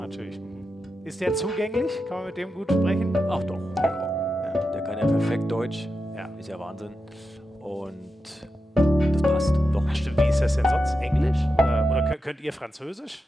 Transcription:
0, 0, Header, 1, 3, 480
1, 0, Start_track
1, 0, Key_signature, 2, "major"
1, 0, Tempo, 937500
1, 656, Time_signature, 4, 2, 24, 8
1, 6212, End_track
2, 0, Start_track
2, 0, Title_t, "Felt piano"
2, 0, Program_c, 0, 0
2, 0, Control_c, 0, 64, 127
2, 0, Note_on_c, 0, 43, 37
2, 0, Note_on_c, 0, 50, 35
2, 0, Note_on_c, 0, 59, 41
2, 0, Note_on_c, 0, 67, 57
2, 0, Note_on_c, 0, 71, 67
2, 399, Note_off_c, 0, 67, 0
2, 635, Note_off_c, 0, 43, 0
2, 636, Note_off_c, 0, 50, 0
2, 637, Note_off_c, 0, 59, 0
2, 650, Note_on_c, 0, 69, 61
2, 663, Control_c, 0, 64, 0
2, 667, Note_off_c, 0, 71, 0
2, 743, Control_c, 0, 64, 127
2, 876, Note_off_c, 0, 69, 0
2, 890, Note_on_c, 0, 71, 63
2, 1375, Note_on_c, 0, 73, 62
2, 1381, Note_on_c, 0, 42, 40
2, 1382, Note_on_c, 0, 54, 35
2, 1387, Note_off_c, 0, 71, 0
2, 1387, Note_on_c, 0, 57, 43
2, 1599, Note_off_c, 0, 73, 0
2, 1611, Note_on_c, 0, 74, 75
2, 1698, Note_off_c, 0, 42, 0
2, 1698, Note_off_c, 0, 54, 0
2, 1701, Note_off_c, 0, 57, 0
2, 1917, Note_off_c, 0, 74, 0
2, 1930, Note_on_c, 0, 78, 60
2, 1966, Note_on_c, 0, 76, 73
2, 1971, Note_off_c, 0, 78, 0
2, 2329, Note_on_c, 0, 74, 67
2, 2342, Note_off_c, 0, 76, 0
2, 2569, Note_on_c, 0, 73, 57
2, 2571, Note_on_c, 0, 45, 42
2, 2576, Note_on_c, 0, 52, 34
2, 2577, Note_on_c, 0, 61, 42
2, 2579, Note_off_c, 0, 74, 0
2, 2582, Control_c, 0, 64, 0
2, 2659, Control_c, 0, 64, 127
2, 3992, Note_off_c, 0, 73, 0
2, 4473, Note_off_c, 0, 45, 0
2, 4475, Note_off_c, 0, 52, 0
2, 4476, Note_off_c, 0, 61, 0
2, 4488, Note_on_c, 0, 74, 84
2, 4490, Note_on_c, 0, 54, 47
2, 4492, Note_on_c, 0, 62, 47
2, 4495, Note_on_c, 0, 64, 51
2, 4503, Control_c, 0, 64, 0
2, 4598, Control_c, 0, 64, 127
2, 4715, Note_off_c, 0, 74, 0
2, 4731, Note_on_c, 0, 73, 87
2, 5192, Note_off_c, 0, 54, 0
2, 5193, Note_off_c, 0, 62, 0
2, 5195, Note_off_c, 0, 64, 0
2, 5213, Note_on_c, 0, 74, 88
2, 5228, Note_off_c, 0, 73, 0
2, 5267, Note_off_c, 0, 74, 0
2, 5450, Note_on_c, 0, 78, 94
2, 5933, Note_on_c, 0, 76, 91
2, 5947, Note_off_c, 0, 78, 0
2, 6212, Note_off_c, 0, 76, 0
2, 6212, End_track
3, 0, Start_track
3, 0, Title_t, "Fingered electric bass"
3, 0, Program_c, 1, 33
3, 4491, Note_on_c, 1, 38, 98
3, 4833, Note_off_c, 1, 38, 0
3, 4850, Note_on_c, 1, 38, 85
3, 5192, Note_off_c, 1, 38, 0
3, 5211, Note_on_c, 1, 37, 82
3, 5673, Note_off_c, 1, 37, 0
3, 5695, Note_on_c, 1, 38, 89
3, 5918, Note_off_c, 1, 38, 0
3, 5931, Note_on_c, 1, 38, 103
3, 6212, Note_off_c, 1, 38, 0
3, 6212, End_track
0, 0, End_of_file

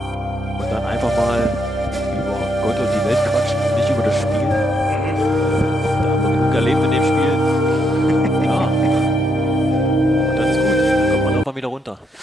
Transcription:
0, 0, Header, 1, 5, 480
1, 0, Start_track
1, 0, Tempo, 1304348
1, 1653, Time_signature, 4, 2, 24, 8
1, 4209, End_track
2, 0, Start_track
2, 0, Title_t, "Synth texture"
2, 0, Program_c, 0, 99
2, 0, Note_on_c, 0, 79, 80
2, 4209, Note_off_c, 0, 79, 0
2, 4209, End_track
3, 0, Start_track
3, 0, Title_t, "Shakuhachi"
3, 0, Program_c, 1, 77
3, 222, Note_on_c, 1, 73, 112
3, 277, Note_off_c, 1, 73, 0
3, 277, Note_on_c, 1, 74, 112
3, 683, Note_off_c, 1, 74, 0
3, 709, Note_on_c, 1, 74, 113
3, 1660, Note_on_c, 1, 72, 102
3, 1665, Note_off_c, 1, 74, 0
3, 1797, Note_off_c, 1, 72, 0
3, 1902, Note_on_c, 1, 69, 99
3, 1942, Note_off_c, 1, 69, 0
3, 1942, Note_on_c, 1, 70, 99
3, 2123, Note_off_c, 1, 70, 0
3, 2137, Note_on_c, 1, 70, 109
3, 3091, Note_on_c, 1, 74, 96
3, 3097, Note_off_c, 1, 70, 0
3, 3473, Note_off_c, 1, 74, 0
3, 3573, Note_on_c, 1, 72, 115
3, 4209, Note_off_c, 1, 72, 0
3, 4209, End_track
4, 0, Start_track
4, 0, Title_t, "Ambient pad"
4, 0, Program_c, 2, 92
4, 0, Note_on_c, 2, 48, 76
4, 0, Note_on_c, 2, 60, 68
4, 0, Note_on_c, 2, 63, 87
4, 0, Note_on_c, 2, 67, 77
4, 0, Note_on_c, 2, 72, 96
4, 0, Note_on_c, 2, 77, 75
4, 122, Note_on_c, 2, 70, 84
4, 182, Note_on_c, 2, 79, 94
4, 922, Note_off_c, 2, 67, 0
4, 1075, Note_off_c, 2, 72, 0
4, 1640, Note_off_c, 2, 60, 0
4, 4209, Note_off_c, 2, 48, 0
4, 4209, Note_off_c, 2, 63, 0
4, 4209, Note_off_c, 2, 70, 0
4, 4209, Note_off_c, 2, 77, 0
4, 4209, Note_off_c, 2, 79, 0
4, 4209, End_track
5, 0, Start_track
5, 0, Title_t, "Synth drone"
5, 0, Program_c, 3, 95
5, 0, Note_on_c, 3, 36, 74
5, 0, Note_on_c, 3, 43, 73
5, 4209, Note_off_c, 3, 36, 0
5, 4209, Note_off_c, 3, 43, 0
5, 4209, End_track
0, 0, End_of_file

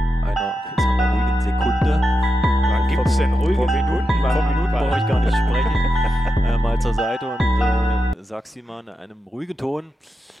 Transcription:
0, 0, Header, 1, 3, 480
1, 0, Start_track
1, 0, Tempo, 413793
1, 905, Time_signature, 4, 2, 24, 8
1, 9433, End_track
2, 0, Start_track
2, 0, Title_t, "Synth bell"
2, 0, Program_c, 0, 98
2, 0, Note_on_c, 0, 81, 78
2, 0, Note_on_c, 0, 93, 60
2, 379, Note_off_c, 0, 81, 0
2, 384, Note_off_c, 0, 93, 0
2, 419, Note_on_c, 0, 79, 85
2, 429, Note_on_c, 0, 91, 66
2, 604, Note_off_c, 0, 79, 0
2, 610, Note_off_c, 0, 91, 0
2, 903, Note_on_c, 0, 83, 110
2, 913, Note_on_c, 0, 95, 87
2, 1087, Note_off_c, 0, 83, 0
2, 1092, Note_off_c, 0, 95, 0
2, 1146, Note_on_c, 0, 78, 79
2, 1156, Note_on_c, 0, 90, 60
2, 1822, Note_off_c, 0, 78, 0
2, 1827, Note_off_c, 0, 90, 0
2, 1864, Note_on_c, 0, 79, 78
2, 1873, Note_on_c, 0, 91, 66
2, 2315, Note_off_c, 0, 79, 0
2, 2320, Note_off_c, 0, 91, 0
2, 2348, Note_on_c, 0, 81, 75
2, 2357, Note_on_c, 0, 93, 57
2, 2529, Note_off_c, 0, 81, 0
2, 2535, Note_off_c, 0, 93, 0
2, 2584, Note_on_c, 0, 83, 77
2, 2593, Note_on_c, 0, 95, 56
2, 2767, Note_off_c, 0, 83, 0
2, 2772, Note_off_c, 0, 95, 0
2, 2825, Note_on_c, 0, 83, 100
2, 2835, Note_on_c, 0, 95, 80
2, 3008, Note_off_c, 0, 83, 0
2, 3014, Note_off_c, 0, 95, 0
2, 3056, Note_on_c, 0, 81, 79
2, 3066, Note_on_c, 0, 93, 60
2, 4214, Note_off_c, 0, 81, 0
2, 4219, Note_off_c, 0, 93, 0
2, 4270, Note_on_c, 0, 79, 80
2, 4279, Note_on_c, 0, 91, 63
2, 4451, Note_off_c, 0, 79, 0
2, 4456, Note_off_c, 0, 91, 0
2, 4748, Note_on_c, 0, 83, 109
2, 4757, Note_on_c, 0, 95, 89
2, 4929, Note_off_c, 0, 83, 0
2, 4935, Note_off_c, 0, 95, 0
2, 4981, Note_on_c, 0, 78, 78
2, 4991, Note_on_c, 0, 90, 61
2, 5660, Note_off_c, 0, 78, 0
2, 5665, Note_off_c, 0, 90, 0
2, 5708, Note_on_c, 0, 79, 82
2, 5717, Note_on_c, 0, 91, 63
2, 6157, Note_off_c, 0, 79, 0
2, 6162, Note_off_c, 0, 91, 0
2, 6183, Note_on_c, 0, 81, 73
2, 6192, Note_on_c, 0, 93, 65
2, 6366, Note_off_c, 0, 81, 0
2, 6372, Note_off_c, 0, 93, 0
2, 6426, Note_on_c, 0, 83, 75
2, 6435, Note_on_c, 0, 95, 53
2, 6608, Note_off_c, 0, 83, 0
2, 6614, Note_off_c, 0, 95, 0
2, 6668, Note_on_c, 0, 83, 101
2, 6678, Note_on_c, 0, 95, 80
2, 6849, Note_off_c, 0, 83, 0
2, 6855, Note_off_c, 0, 95, 0
2, 6906, Note_on_c, 0, 81, 74
2, 6916, Note_on_c, 0, 93, 60
2, 8059, Note_off_c, 0, 81, 0
2, 8064, Note_off_c, 0, 93, 0
2, 8099, Note_on_c, 0, 79, 85
2, 8108, Note_on_c, 0, 91, 64
2, 8284, Note_off_c, 0, 79, 0
2, 8289, Note_off_c, 0, 91, 0
2, 8582, Note_on_c, 0, 83, 110
2, 8591, Note_on_c, 0, 95, 90
2, 8766, Note_off_c, 0, 83, 0
2, 8772, Note_off_c, 0, 95, 0
2, 8825, Note_on_c, 0, 78, 81
2, 8834, Note_on_c, 0, 90, 62
2, 9433, Note_off_c, 0, 78, 0
2, 9433, Note_off_c, 0, 90, 0
2, 9433, End_track
3, 0, Start_track
3, 0, Title_t, "808-style bass"
3, 0, Program_c, 1, 38
3, 0, Note_on_c, 1, 28, 104
3, 396, Note_off_c, 1, 28, 0
3, 905, Note_on_c, 1, 35, 111
3, 2058, Note_off_c, 1, 35, 0
3, 2105, Note_on_c, 1, 35, 107
3, 2796, Note_off_c, 1, 35, 0
3, 2825, Note_on_c, 1, 36, 108
3, 3516, Note_off_c, 1, 36, 0
3, 3545, Note_on_c, 1, 36, 103
3, 4698, Note_off_c, 1, 36, 0
3, 4745, Note_on_c, 1, 33, 108
3, 5705, Note_on_c, 1, 45, 96
3, 5722, Note_off_c, 1, 33, 0
3, 5933, Note_off_c, 1, 45, 0
3, 5944, Note_on_c, 1, 33, 101
3, 6636, Note_off_c, 1, 33, 0
3, 6665, Note_on_c, 1, 28, 106
3, 7356, Note_off_c, 1, 28, 0
3, 7384, Note_on_c, 1, 28, 102
3, 8075, Note_off_c, 1, 28, 0
3, 8585, Note_on_c, 1, 35, 110
3, 9433, Note_off_c, 1, 35, 0
3, 9433, End_track
0, 0, End_of_file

